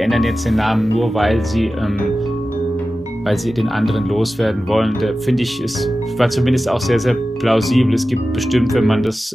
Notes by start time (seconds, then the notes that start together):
0.10 D#2 C#4, frame drum
0.64 A#1 A#4
0.91 D#4, frame drum
1.18 D#2 A#4
1.44 frame drum
1.72 C#4
1.98 A#1 G#4, frame drum
2.26 C#4
2.52 F2 G#4
2.79 frame drum
3.05 A#1 A#3, frame drum
3.32 A#4, frame drum
3.60 C#4
3.86 A#1 C#4, frame drum
4.40 F2 F4
4.67 C#4, frame drum
4.93 A#1 G#4, frame drum
5.48 C#4
5.74 A#1 G#4, frame drum
6.02 A#3
6.28 F2 G#4
6.55 frame drum
6.82 A#1 C#4, frame drum
7.09 G#4
7.36 C#4
7.62 G#1 C4, frame drum
8.16 D#2 D#4
8.43 C4, frame drum
8.69 G#1 G#4, frame drum